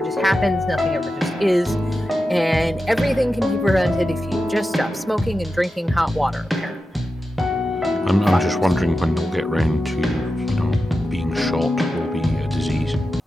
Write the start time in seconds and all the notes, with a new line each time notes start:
Already playing: A3 B3 C#4 E4 F#4 G#4 A4 E5 F#5 C#6
0.17 A4 C#5
0.32 F#1 F#4 F#5, kick, closed hi-hat
0.78 E4 E5, closed hi-hat
1.03 closed hi-hat
1.21 finger snap, snare, closed hi-hat
1.65 G#1 G#3 A3 E4, closed hi-hat
1.92 closed hi-hat
2.09 D#4 D#5, closed hi-hat
2.53 F#1, kick, closed hi-hat
2.80 closed hi-hat
2.98 A1, finger snap, snare, closed hi-hat
3.42 F1 C#4 C#5, closed hi-hat
3.67 kick, closed hi-hat
3.80 D#5
3.85 F#1 E4 E5, kick, closed hi-hat
4.31 G#3 A3 E4, closed hi-hat
4.56 closed hi-hat
4.74 finger snap, snare, closed hi-hat
5.18 F#1, kick, closed hi-hat
5.45 closed hi-hat
5.64 closed hi-hat
5.88 kick
6.07 A1, closed hi-hat
6.33 closed hi-hat
6.51 finger snap, snare, closed hi-hat
6.95 B1, closed hi-hat
7.22 closed hi-hat
7.38 F#3 B3 F#4 F#5, kick, closed hi-hat
7.82 E4 E5, closed hi-hat
8.09 closed hi-hat
8.27 A3 C#4 D#4 F#4 F#5, finger snap, snare, closed hi-hat
8.71 B1, closed hi-hat
8.98 closed hi-hat
9.17 closed hi-hat
9.59 C#2, kick, closed hi-hat
9.85 closed hi-hat
10.03 B1, finger snap, snare, closed hi-hat
10.48 G#1, closed hi-hat
10.73 kick, closed hi-hat
10.91 A1 C#3 G#4, kick, closed hi-hat
11.36 G#3 B3 C#4, closed hi-hat
11.62 closed hi-hat
11.80 finger snap, snare, closed hi-hat
12.24 G#1, kick, closed hi-hat
12.51 closed hi-hat
12.69 G#1, closed hi-hat
12.94 kick, closed hi-hat
13.13 B1, closed hi-hat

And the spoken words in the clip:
just happens nothing ever just is and everything can be prevented if you just stop smoking and drinking hot water apparently. I'm I'm Fuck just wondering when they'll get round to you know being shot will be a disease.